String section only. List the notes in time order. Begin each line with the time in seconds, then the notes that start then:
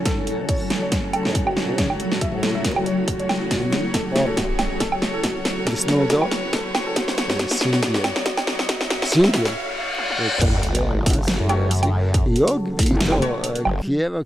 Already playing: C#3 F#3 A3 F#4 A4
3.51 C#5
10.41 C#3 F#3 A3 F#4 A4